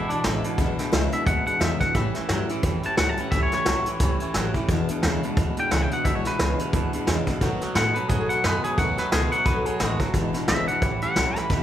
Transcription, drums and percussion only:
0.10 closed hi-hat medium
0.24 snare loud
0.24 closed hi-hat medium
0.44 closed hi-hat medium
0.58 kick loud
0.58 closed hi-hat medium
0.79 snare soft
0.79 closed hi-hat medium
0.93 snare loud
0.93 closed hi-hat medium
1.12 closed hi-hat medium
1.27 kick loud
1.27 closed hi-hat medium
1.47 closed hi-hat medium
1.61 snare loud
1.61 closed hi-hat medium
1.81 kick medium
1.81 snare soft
1.81 closed hi-hat medium
1.95 kick loud
1.95 snare soft
1.95 closed hi-hat medium
2.15 snare soft
2.15 closed hi-hat medium
2.29 snare loud
2.29 closed hi-hat medium
2.49 closed hi-hat medium
2.63 kick loud
2.63 snare soft
2.63 closed hi-hat medium
2.83 closed hi-hat medium
2.97 snare loud
2.97 closed hi-hat medium
3.17 closed hi-hat medium
3.32 kick loud
3.32 snare soft
3.32 closed hi-hat medium
3.52 snare soft
3.52 closed hi-hat medium
3.66 snare loud
3.66 closed hi-hat medium
3.86 closed hi-hat medium
4.00 kick loud
4.00 snare soft
4.00 closed hi-hat medium
4.20 closed hi-hat medium
4.34 snare loud
4.34 closed hi-hat medium
4.54 kick medium
4.54 closed hi-hat medium
4.68 kick loud
4.68 closed hi-hat medium
4.88 closed hi-hat medium
5.03 snare loud
5.03 closed hi-hat medium
5.23 closed hi-hat medium
5.37 kick loud
5.37 snare soft
5.37 closed hi-hat medium
5.57 closed hi-hat medium
5.71 snare loud
5.71 closed hi-hat medium
5.91 closed hi-hat medium
6.05 kick loud
6.05 snare soft
6.05 closed hi-hat medium
6.25 snare soft
6.25 closed hi-hat medium
6.39 snare loud
6.39 closed hi-hat medium
6.59 closed hi-hat medium
6.73 kick loud
6.73 snare soft
6.73 closed hi-hat medium
6.93 closed hi-hat medium
7.07 snare loud
7.07 closed hi-hat medium
7.27 kick medium
7.27 snare soft
7.27 closed hi-hat medium
7.41 kick loud
7.41 snare soft
7.41 closed hi-hat medium
7.61 snare soft
7.61 closed hi-hat medium
7.75 snare loud
7.75 closed hi-hat medium
7.95 closed hi-hat medium
8.09 kick loud
8.09 closed hi-hat medium
8.30 closed hi-hat medium
8.44 snare loud
8.44 closed hi-hat medium
8.64 closed hi-hat medium
8.78 kick loud
8.78 closed hi-hat medium
8.98 snare soft
8.98 closed hi-hat medium
9.12 snare loud
9.12 closed hi-hat medium
9.32 closed hi-hat medium
9.46 kick loud
9.46 snare soft
9.46 closed hi-hat medium
9.66 closed hi-hat medium
9.80 snare loud
9.80 closed hi-hat medium
10.00 kick medium
10.00 snare soft
10.00 closed hi-hat medium
10.14 kick loud
10.14 snare soft
10.14 closed hi-hat medium
10.34 snare soft
10.34 closed hi-hat medium
10.48 snare loud
10.48 closed hi-hat medium
10.68 closed hi-hat medium
10.82 kick loud
10.82 closed hi-hat medium
11.02 closed hi-hat medium
11.16 snare loud
11.16 closed hi-hat medium
11.36 snare soft
11.36 closed hi-hat medium
11.50 kick loud
11.50 snare soft
11.50 closed hi-hat medium

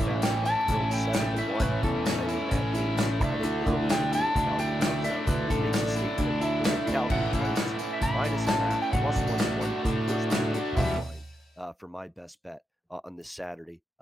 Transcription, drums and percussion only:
0.00 kick medium
0.00 closed hi-hat medium
0.22 snare loud
0.22 closed hi-hat medium
0.22 tambourine medium
0.45 closed hi-hat medium
0.45 tambourine medium
0.68 kick medium
0.68 closed hi-hat medium
0.91 closed hi-hat medium
0.91 tambourine medium
1.13 snare loud
1.13 closed hi-hat loud
1.13 tambourine medium
1.36 closed hi-hat medium
1.36 tambourine medium
1.60 kick loud
1.60 closed hi-hat medium
1.60 tambourine medium
1.83 kick medium
1.83 closed hi-hat medium
2.05 snare loud
2.05 closed hi-hat medium
2.05 tambourine medium
2.29 closed hi-hat medium
2.29 tambourine medium
2.51 kick medium
2.51 closed hi-hat medium
2.75 closed hi-hat medium
2.75 tambourine medium
2.97 snare loud
2.97 closed hi-hat medium
2.97 tambourine medium
3.21 kick loud
3.21 closed hi-hat medium
3.21 tambourine medium
3.43 closed hi-hat medium
3.43 tambourine medium
3.66 kick medium
3.66 closed hi-hat medium
3.89 snare loud
3.89 closed hi-hat medium
3.89 tambourine medium
4.13 closed hi-hat medium
4.13 tambourine medium
4.35 kick medium
4.35 closed hi-hat medium
4.59 closed hi-hat medium
4.59 tambourine medium
4.81 snare loud
4.81 closed hi-hat loud
4.81 tambourine medium
5.04 closed hi-hat medium
5.04 tambourine medium
5.27 kick medium
5.27 closed hi-hat medium
5.27 tambourine medium
5.50 kick medium
5.50 closed hi-hat medium
5.50 tambourine soft
5.73 snare loud
5.73 closed hi-hat medium
5.73 tambourine medium
5.95 closed hi-hat medium
5.95 tambourine medium
6.18 kick medium
6.18 closed hi-hat medium
6.41 closed hi-hat medium
6.41 tambourine medium
6.64 snare loud
6.64 closed hi-hat loud
6.64 tambourine medium
6.87 closed hi-hat medium
6.87 tambourine medium
7.10 kick loud
7.10 crash medium
7.33 kick medium
7.33 closed hi-hat medium
7.33 tambourine medium
7.45 tambourine medium
7.55 snare loud
7.55 closed hi-hat medium
7.55 tambourine medium
7.79 closed hi-hat medium
7.79 tambourine medium
8.02 kick medium
8.02 closed hi-hat medium
8.02 tambourine soft
8.24 closed hi-hat medium
8.24 tambourine medium
8.47 snare loud
8.47 closed hi-hat medium
8.47 tambourine loud
8.70 closed hi-hat medium
8.70 tambourine soft
8.82 tambourine soft
8.93 kick loud
8.93 closed hi-hat medium
9.16 kick medium
9.16 closed hi-hat medium
9.16 tambourine medium
9.27 tambourine medium
9.38 snare loud
9.38 closed hi-hat medium
9.38 tambourine loud
9.61 closed hi-hat medium
9.61 tambourine medium
9.85 kick medium
9.85 closed hi-hat medium
9.85 tambourine soft
10.08 closed hi-hat medium
10.08 tambourine medium
10.30 snare loud
10.30 closed hi-hat medium
10.30 tambourine medium
10.54 closed hi-hat medium
10.54 tambourine soft
10.65 tambourine soft
10.77 kick medium
10.77 floor tom medium
10.77 open hi-hat medium
10.77 tambourine medium

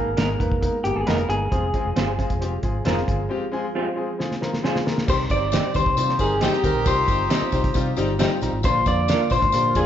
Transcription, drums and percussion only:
0.17 snare loud
0.17 closed hi-hat loud
0.40 kick medium
0.40 closed hi-hat medium
0.52 kick medium
0.63 kick medium
0.63 closed hi-hat loud
0.85 closed hi-hat medium
1.07 snare medium
1.07 closed hi-hat medium
1.18 closed hi-hat soft
1.30 closed hi-hat medium
1.52 kick loud
1.52 closed hi-hat medium
1.74 kick medium
1.74 closed hi-hat medium
1.96 snare loud
1.96 closed hi-hat medium
2.19 kick medium
2.19 closed hi-hat medium
2.30 kick medium
2.30 closed hi-hat medium
2.42 closed hi-hat medium
2.63 kick medium
2.63 closed hi-hat medium
2.85 snare medium
2.85 closed hi-hat medium
2.97 snare soft
3.08 kick medium
3.08 closed hi-hat medium
4.20 snare medium
4.31 snare soft
4.42 snare medium
4.54 snare medium
4.65 snare medium
4.76 snare medium
4.87 snare medium
4.98 snare medium
5.08 kick loud
5.08 crash medium
5.08 tambourine medium
5.30 kick medium
5.30 closed hi-hat medium
5.30 tambourine soft
5.52 snare loud
5.52 closed hi-hat medium
5.52 tambourine medium
5.74 kick medium
5.74 closed hi-hat medium
5.74 tambourine soft
5.86 kick medium
5.97 closed hi-hat loud
5.97 tambourine medium
6.09 snare soft
6.19 kick medium
6.19 closed hi-hat medium
6.19 tambourine medium
6.41 snare loud
6.41 closed hi-hat medium
6.41 tambourine medium
6.53 snare soft
6.64 kick medium
6.64 closed hi-hat medium
6.64 tambourine soft
6.86 kick loud
6.86 closed hi-hat medium
6.86 tambourine medium
7.08 kick medium
7.08 closed hi-hat medium
7.08 tambourine soft
7.30 snare loud
7.30 closed hi-hat loud
7.30 tambourine medium
7.52 kick medium
7.52 closed hi-hat medium
7.52 tambourine soft
7.64 kick medium
7.64 closed hi-hat medium
7.74 kick loud
7.74 closed hi-hat loud
7.74 tambourine medium
7.97 closed hi-hat medium
7.97 tambourine medium
8.19 snare loud
8.19 closed hi-hat medium
8.19 tambourine medium
8.42 closed hi-hat medium
8.42 tambourine soft
8.63 kick loud
8.63 closed hi-hat medium
8.63 tambourine medium
8.86 kick medium
8.86 closed hi-hat medium
8.86 tambourine soft
9.08 snare loud
9.08 closed hi-hat loud
9.08 tambourine medium
9.30 kick medium
9.30 closed hi-hat medium
9.30 tambourine medium
9.42 kick medium
9.42 closed hi-hat medium
9.52 closed hi-hat loud
9.52 tambourine medium
9.75 kick medium
9.75 closed hi-hat medium
9.75 tambourine medium

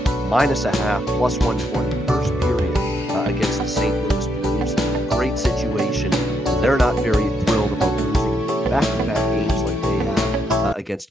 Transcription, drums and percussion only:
0.06 kick loud
0.06 closed hi-hat medium
0.40 closed hi-hat medium
0.73 snare loud
0.73 closed hi-hat medium
1.07 closed hi-hat medium
1.41 kick medium
1.41 snare soft
1.58 snare soft
1.74 high tom medium
1.91 high tom medium
2.08 mid tom medium
2.25 mid tom medium
2.42 floor tom medium
2.59 floor tom medium
2.76 kick loud
2.76 crash medium
3.09 closed hi-hat medium
3.43 snare loud
3.43 clap medium
3.43 closed hi-hat medium
3.77 clap medium
3.77 closed hi-hat medium
4.10 kick medium
4.10 closed hi-hat medium
4.44 closed hi-hat medium
4.78 snare loud
4.78 clap medium
4.78 closed hi-hat medium
5.12 closed hi-hat medium
5.45 kick loud
5.45 closed hi-hat medium
5.79 closed hi-hat medium
6.12 snare loud
6.12 clap medium
6.12 closed hi-hat medium
6.46 closed hi-hat medium
6.80 kick medium
6.80 closed hi-hat medium
6.97 closed hi-hat soft
7.14 kick medium
7.14 closed hi-hat medium
7.48 snare loud
7.48 clap medium
7.48 closed hi-hat medium
7.81 closed hi-hat medium
7.98 closed hi-hat medium
8.15 kick loud
8.15 closed hi-hat medium
8.48 closed hi-hat medium
8.82 snare loud
8.82 clap medium
8.82 closed hi-hat medium
9.16 clap medium
9.16 closed hi-hat medium
9.50 kick medium
9.50 closed hi-hat medium
9.67 closed hi-hat medium
9.83 closed hi-hat medium
10.17 snare loud
10.17 clap medium
10.17 closed hi-hat medium
10.51 closed hi-hat medium

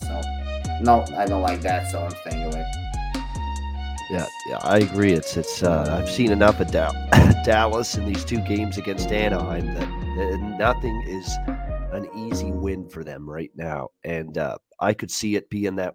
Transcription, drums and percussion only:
0.02 closed hi-hat medium
0.23 closed hi-hat medium
0.65 closed hi-hat medium
0.85 closed hi-hat medium
1.06 closed hi-hat medium
1.27 closed hi-hat medium
1.48 snare loud
1.48 closed hi-hat medium
1.55 closed hi-hat medium
1.62 closed hi-hat medium
1.68 closed hi-hat medium
1.89 closed hi-hat medium
2.10 closed hi-hat medium
2.31 closed hi-hat medium
2.52 closed hi-hat medium
2.73 closed hi-hat medium
2.94 closed hi-hat medium
3.14 snare loud
3.14 closed hi-hat medium
3.35 closed hi-hat medium
3.56 closed hi-hat medium
3.98 closed hi-hat medium
4.19 open hi-hat medium
4.40 closed hi-hat medium
4.60 closed hi-hat medium
4.66 closed hi-hat medium
4.71 closed hi-hat medium
4.76 closed hi-hat medium
4.81 snare loud
4.81 closed hi-hat soft
4.88 closed hi-hat soft
4.95 closed hi-hat medium
5.02 closed hi-hat medium
5.09 closed hi-hat medium
5.16 closed hi-hat medium
5.23 closed hi-hat medium
5.44 closed hi-hat medium
5.54 closed hi-hat soft
5.64 closed hi-hat medium
5.85 closed hi-hat medium
6.06 closed hi-hat medium
6.27 closed hi-hat medium
6.48 snare loud
6.48 closed hi-hat medium
6.68 closed hi-hat medium
6.89 closed hi-hat medium
7.31 closed hi-hat medium
7.52 closed hi-hat medium
7.73 closed hi-hat medium
7.94 closed hi-hat medium
8.15 snare loud
8.15 closed hi-hat medium
8.21 closed hi-hat medium
8.28 closed hi-hat medium
8.35 closed hi-hat medium
8.56 closed hi-hat medium
8.77 closed hi-hat medium
8.98 closed hi-hat medium
9.19 closed hi-hat medium
9.40 closed hi-hat medium
9.60 closed hi-hat medium
9.81 snare loud
9.81 closed hi-hat medium
10.02 closed hi-hat medium
10.23 closed hi-hat medium
10.64 closed hi-hat medium
10.85 open hi-hat medium
11.06 closed hi-hat medium
11.27 closed hi-hat medium
11.32 closed hi-hat medium
11.37 closed hi-hat medium
11.43 closed hi-hat medium
11.48 snare loud
11.48 closed hi-hat soft
11.55 closed hi-hat soft
11.62 closed hi-hat medium
11.69 closed hi-hat medium
11.76 closed hi-hat medium
11.83 closed hi-hat medium
12.31 snare loud

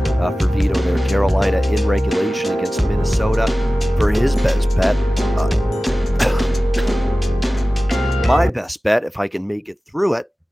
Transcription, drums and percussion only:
0.05 kick medium
0.05 closed hi-hat medium
0.05 maracas soft
0.40 kick loud
0.40 closed hi-hat medium
0.40 maracas medium
0.60 kick medium
0.60 maracas medium
0.75 snare loud
0.75 closed hi-hat medium
0.75 maracas soft
0.96 snare soft
1.08 closed hi-hat medium
1.08 maracas loud
1.29 kick medium
1.29 maracas soft
1.42 closed hi-hat medium
1.42 maracas soft
1.63 closed hi-hat soft
1.77 closed hi-hat medium
1.77 maracas medium
1.98 maracas soft
2.11 snare loud
2.11 closed hi-hat medium
2.11 maracas soft
2.45 closed hi-hat medium
2.45 maracas medium
2.65 maracas medium
2.79 kick loud
2.79 closed hi-hat medium
2.79 maracas soft
3.13 kick medium
3.13 closed hi-hat medium
3.13 maracas medium
3.33 maracas soft
3.47 snare loud
3.47 closed hi-hat medium
3.47 maracas soft
3.81 closed hi-hat medium
3.81 maracas medium
4.01 kick medium
4.01 maracas soft
4.15 closed hi-hat medium
4.15 maracas soft
4.36 snare soft
4.36 triangle medium
4.48 closed hi-hat medium
4.48 maracas medium
4.70 maracas soft
4.82 snare loud
4.82 closed hi-hat medium
4.82 maracas soft
5.16 snare soft
5.16 closed hi-hat medium
5.16 maracas medium
5.38 maracas soft
5.51 kick loud
5.51 closed hi-hat medium
5.51 maracas soft
5.72 triangle medium
5.84 snare loud
5.84 closed hi-hat medium
5.84 maracas medium
6.06 maracas soft
6.19 snare soft
6.19 closed hi-hat medium
6.19 maracas soft
6.39 snare loud
6.39 closed hi-hat medium
6.54 maracas medium
6.74 snare soft
6.74 closed hi-hat medium
6.74 maracas soft
6.87 snare loud
6.87 closed hi-hat medium
6.87 maracas soft
7.22 closed hi-hat medium
7.22 maracas medium
7.42 snare loud
7.42 closed hi-hat medium
7.42 maracas soft
7.57 maracas soft
7.76 closed hi-hat medium
7.91 snare loud
7.91 closed hi-hat medium
7.91 maracas medium
8.12 maracas soft
8.24 kick loud
8.24 closed hi-hat medium

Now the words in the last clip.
uh, for Vito there. Carolina in regulation against Minnesota for his best bet. Uh, my best bet, if I can make it through it,